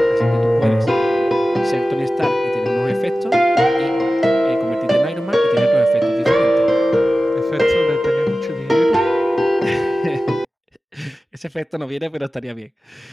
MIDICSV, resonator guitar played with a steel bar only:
0, 0, Header, 1, 2, 480
1, 0, Start_track
1, 0, Tempo, 672646
1, 622, Time_signature, 4, 2, 24, 8
1, 7456, End_track
2, 0, Start_track
2, 0, Title_t, "Resonator guitar played with a steel bar"
2, 0, Program_c, 0, 25
2, 2370, Note_on_c, 0, 77, 94
2, 2546, Note_on_c, 0, 79, 92
2, 2549, Note_off_c, 0, 77, 0
2, 2997, Note_off_c, 0, 79, 0
2, 3017, Note_on_c, 0, 76, 93
2, 3487, Note_off_c, 0, 76, 0
2, 3490, Note_on_c, 0, 74, 87
2, 3575, Note_off_c, 0, 74, 0
2, 3802, Note_on_c, 0, 73, 80
2, 3970, Note_off_c, 0, 73, 0
2, 3973, Note_on_c, 0, 74, 81
2, 4430, Note_off_c, 0, 74, 0
2, 4467, Note_on_c, 0, 74, 80
2, 5417, Note_off_c, 0, 74, 0
2, 5420, Note_on_c, 0, 72, 80
2, 6205, Note_off_c, 0, 72, 0
2, 6208, Note_on_c, 0, 70, 76
2, 6370, Note_off_c, 0, 70, 0
2, 6380, Note_on_c, 0, 71, 70
2, 7311, Note_off_c, 0, 71, 0
2, 7456, End_track
0, 0, End_of_file